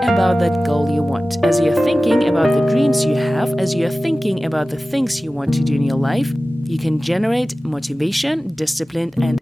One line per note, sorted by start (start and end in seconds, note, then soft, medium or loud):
0.07 2.38 G2 medium
0.07 2.39 F3 medium
0.07 2.39 A#3 medium
0.07 1.38 A#4 medium
0.07 1.45 F5 loud
1.43 1.73 F4 medium
1.43 1.76 D5 medium
1.77 1.91 D#4 medium
1.77 1.92 C5 medium
2.10 2.41 D4 medium
2.10 2.44 A#4 medium
2.43 5.08 C3 medium
2.43 5.08 D#3 medium
2.43 5.08 A#3 medium
2.43 4.75 G4 medium
2.43 4.75 D#5 loud
5.47 6.43 C3 medium
5.47 6.43 D#3 medium
5.47 6.43 A#3 medium
9.17 9.38 C3 medium
9.17 9.38 D#3 soft
9.17 9.38 A#3 medium